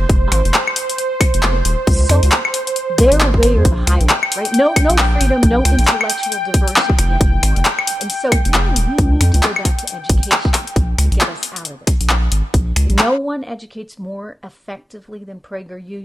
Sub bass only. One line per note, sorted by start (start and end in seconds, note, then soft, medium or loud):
0.09 0.28 F1 medium
0.31 0.42 G#1 medium
0.45 0.52 F1 loud
1.34 1.62 F1 medium
1.65 1.75 D#1 medium
1.87 2.06 C#2 loud
2.09 2.20 F2 loud
2.23 2.30 C#2 loud
3.12 3.40 G#1 loud
3.43 3.58 G#1 medium
3.56 3.63 F2 medium
3.65 3.84 A#1 loud
3.87 3.98 C#2 medium
4.00 4.08 A#1 loud
4.89 5.18 A#1 medium
5.20 5.31 G#1 medium
5.43 5.61 A#1 loud
5.65 5.76 C#2 medium
5.78 5.85 A#1 loud
6.98 7.17 F1 loud
7.21 7.39 F1 medium
7.43 7.53 G#1 loud
7.56 7.63 F1 loud
8.45 8.73 F1 medium
8.76 8.87 D#1 medium
8.98 9.17 C#2 loud
9.21 9.31 F2 medium
9.34 9.41 C#2 loud
10.10 10.20 G#1 medium
10.76 10.95 A#1 medium
10.98 11.09 C#2 medium
11.11 11.19 A#1 loud
12.00 12.29 A#1 medium
12.31 12.42 G#1 medium
12.54 12.72 A#1 medium
12.76 12.87 C#2 medium
12.90 12.97 A#1 loud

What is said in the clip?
um, so their way or the highway, right? No, no freedom, no intellectual diversity anymore. And so, really, we need to go back to education to get us out of this. No one educates more effectively than PragerU.